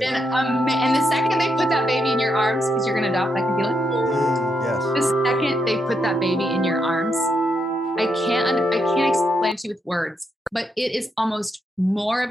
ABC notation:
X:1
M:4/4
L:1/16
Q:1/4=76
K:C
V:1 name="Flute"
g2 a6 g2 g6 | a4 a2 b2 c'8- | c'2 z2 a2 g2 f2 f2 a4 |]
V:2 name="Oboe"
e12 e4 | f4 f4 e4 d4 | c2 e2 e2 z2 d8 |]
V:3 name="Clarinet"
C4 E4 A4 G2 F2- | F2 E2 F4 G3 F3 E2 | C3 z E4 A4 G2 F2 |]
V:4 name="Bassoon" clef=bass
C,16- | C,16 | E,6 z2 F,8 |]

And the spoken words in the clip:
been amazing. And the second they put that baby in your arms, because you're going to adopt, I can feel it. Mm, yes. The second they put that baby in your arms, I can't I can't explain to you with words, but it is almost more of